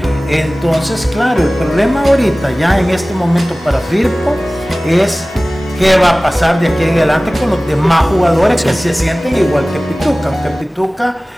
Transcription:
0.02 C#2 C#3 G#3 B3 C#4 E4 B4, kick, ride
0.38 ride
0.71 cross-stick, ride
1.04 B4, kick, ride
1.36 C#2 G#3 C#4 E4 G#4 B4 C#5, ride
1.69 G#1 D#5, ride
2.04 C#2 E4 G#4 C#5, cross-stick, ride
2.37 ride
2.70 E2 E3 F#3 B3 E4 F#4 G#4, kick, ride
3.03 ride
3.37 cross-stick, ride
3.71 B4, kick, ride
4.03 E2 F#3 B3 E4 F#4 G#4 A#4 C#5, ride
4.36 B1 D#5, ride
4.69 E2 G#4 B4 E5, cross-stick, ride
5.03 ride
5.34 D2 F#3 A3 D4 A4, kick, ride
5.69 ride
6.02 snare, ride
6.35 B4, kick, ride
6.67 D2 F#3 A3 D4 F#4 A4 C#5, ride
6.98 A1 D5, ride
7.32 C#2 F#4 A4 C#5, snare, ride
7.68 ride
7.99 D#2 C#3 D#3 F#3 B3 C#4 D#4 B4, kick, ride
8.34 ride
8.67 snare, ride
9.00 B4, kick, ride
9.31 D#2 F#3 C#4 D#4 F#4 C#5, ride
9.65 F#2 D#5, ride
10.00 D#2 G#5, snare, ride
10.33 F#5, ride

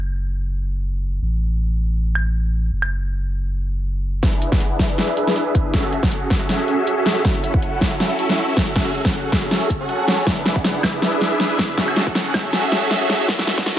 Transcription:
Already playing: F#1
1.21 A1
2.15 high woodblock
2.72 F#1
2.82 high woodblock
4.23 D4 E4 G#4 B4 E5, kick, snare, closed hi-hat
4.42 closed hi-hat
4.52 D4 G#4 B4, kick, snare
4.61 closed hi-hat
4.79 D4 E4 G#4 B4 E5, kick, snare, closed hi-hat
4.98 snare, closed hi-hat
5.17 D4 E4 G#4 B4 E5, closed hi-hat
5.27 snare
5.36 closed hi-hat
5.46 D4 E4 G#4 B4 E5
5.55 kick, closed hi-hat
5.74 C#4 F#4 G#4 A4 E5, kick, snare, closed hi-hat
5.93 closed hi-hat
6.03 C#4 F#4 G#4 A4 F#5, kick, snare
6.11 closed hi-hat
6.30 C#4 F#4 E5, kick, snare, closed hi-hat
6.49 snare, closed hi-hat
6.68 C#4 F#4 G#4 A4 E5, closed hi-hat
6.87 closed hi-hat
6.97 C#4 F#4 G#4 A4 E5
7.06 snare, closed hi-hat
7.25 E4 F#4 E5, kick, snare, closed hi-hat
7.44 closed hi-hat
7.54 C#4 E4 F#4 A4 F#5, kick
7.62 closed hi-hat
7.81 C#4 E4 E5, kick, snare, closed hi-hat
8.00 snare, closed hi-hat
8.19 C#4 E4 F#4 A4 E5, closed hi-hat
8.29 snare
8.38 closed hi-hat
8.48 C#4 E4 F#4 A4 E5
8.57 kick, snare, closed hi-hat
8.76 C#4 F#4 G#4 A4 E5, kick, snare, closed hi-hat
8.95 closed hi-hat
9.05 C#4 F#4 G#4 A4 F#5, kick, snare
9.13 closed hi-hat
9.32 C#4 G#4 A4 E5, kick, snare, closed hi-hat
9.51 snare, closed hi-hat
9.70 kick, closed hi-hat
9.80 C#4 F#4 G#4 A4 F#5
9.89 closed hi-hat
10.08 C#4 F#4 G#4 A4 C#5, snare, closed hi-hat
10.26 D4 E4 G#4 B4 E5, kick, snare, closed hi-hat
10.46 snare, closed hi-hat
10.56 D4 E4 G#4 B4 F#5, kick
10.64 snare, closed hi-hat
10.83 D4 E4 G#4 B4 E5, kick, snare, closed hi-hat, high woodblock
11.02 snare, closed hi-hat
11.21 D4 E4 G#4 B4 E5, snare, closed hi-hat
11.40 snare, closed hi-hat
11.50 D4 E4 G#4 B4 E5
11.59 kick, snare, closed hi-hat
11.78 C#4 F#4 G#4 A4 E5, kick, snare, closed hi-hat
11.88 high woodblock
11.96 snare, closed hi-hat
12.07 C#4 G#4 A4, kick
12.15 snare, closed hi-hat
12.34 F#4 G#4 A4 E5, kick, snare, closed hi-hat, high woodblock
12.53 snare, closed hi-hat
12.72 C#4 F#4 G#4 A4 E5, snare, closed hi-hat
12.91 snare, closed hi-hat
13.01 C#4 F#4 G#4 A4 E5
13.10 snare, closed hi-hat
13.28 kick, snare, closed hi-hat
13.39 snare
13.47 snare, closed hi-hat
13.58 C#4 E4 F#4 A4 F#5, kick, snare
13.66 snare, closed hi-hat

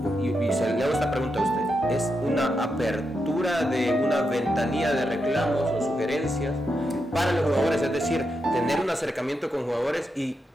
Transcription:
0.05 G2
0.35 D5
0.48 F#3 G3 A3 B3 E5
0.93 D2 F#5
1.38 F#3 G3 A3 B3 A5
1.69 G5
1.82 A#1 D#5
2.27 G#3 A#3 C4 C#4 C#5
2.70 D#2
3.14 G3 C#4 D#4
3.60 G#2 C4
3.88 D#5
4.03 G#3 C4 G4
4.46 D#2 G3 G5
4.76 F5
4.91 G#3 C4 G4
5.22 D#5
5.35 A1 D5
5.66 E5
5.79 A3 C4 G4
6.23 D2
6.67 F#3 B3 C4 D4 E4
7.12 G2
7.44 D5
7.56 G3 A3 B3 E4 E5
8.00 E2 F5
8.44 F3 G#3 D4 E4 A5
8.74 G#5

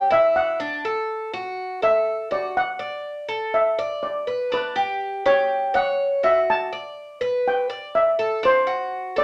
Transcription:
Already playing: G4
0.11 E4 E5
0.36 F#5
0.60 D4
0.85 A4
1.34 F#4
1.82 A4 E5
2.31 F#4 D5
2.57 F#5
2.79 D5
3.29 A4
3.54 E5
3.79 D5
4.03 D5
4.27 B4
4.52 D4 B4
4.76 G4
5.26 G4 C#5
5.74 C#5 F#5
6.23 F#4 E5
6.50 A5
6.73 D5
7.21 B4
7.48 G5
7.70 D5
7.95 E5
8.19 A4
8.43 D4 C5
8.67 F#4
9.16 A4 D5

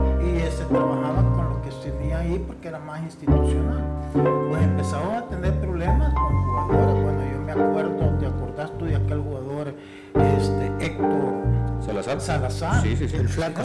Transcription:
Already playing: C2 C3 C4 D#4 A#4 D5
0.70 C3 C4 D4 A#4
0.74 C5
0.79 D#4
1.15 A#1
1.86 C2
2.01 C2
3.27 D2 D3 C4 F#4 A4
3.32 D5
4.14 D3 C4 F#4 A4
4.19 B4
4.25 C5
4.58 F#2
5.29 D2
5.44 D2
5.87 C2 A5
6.16 C6
6.30 F#1
6.57 A5
6.69 G1 G3 D4 A4 A#4
6.74 F5
7.55 G3 D4 A4 A#4
7.60 F5
8.01 F1
8.73 G1
8.87 G1
10.15 G1 G3 D4 A4 A#4
10.19 F5
10.99 G3 D4 A4 A#4
11.03 G5
11.44 A#1
12.15 G1
12.30 G1
12.72 F1
13.15 F#1

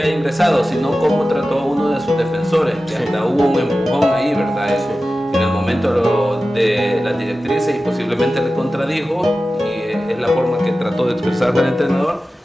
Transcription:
0.03 E3 G#4 B4
0.38 G#3
0.55 F#4 A4
0.73 B3 G#4 B4
0.92 A4 C#5
1.09 G#3 B4 D#5
1.43 B3 A4 C#5
1.77 G#3
2.08 E3 F#4 B4
2.41 F#3
2.75 D#4
3.06 F#3 F#4 A4
3.39 D#4 E4 G#4
3.54 G#4 B4
3.70 F#3 A4 C#5
3.86 B4 D#5
4.02 C#3 C#5 E5
4.35 G#3
4.68 G#4 B4 D#5
5.02 C#4
5.34 F#2 A#4 C#5
5.68 A#3 E4
6.04 B2 G#4 C#5
6.41 G#3
6.77 B3 G#4 B4
7.13 E4
7.48 B2 D#4 G#4
7.85 F#3 D#4
8.19 E3 G#4 B4
8.55 G#3
8.90 E4
9.23 G#3 B4 D#5
9.59 E4 A4 C#5
9.93 G#3
10.27 E3 F#4 B4
10.59 F#3
10.91 D#4
11.23 F#3 F#4 A4
11.55 D#4 F#4 B4
11.89 F#3

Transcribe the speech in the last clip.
haya ingresado, sino cómo trató a uno de sus defensores, que hasta hubo un empujón ahí, ¿verdad? en el momento de las directrices y posiblemente le contradijo y eh, es la forma que trató de expresarse el entrenador.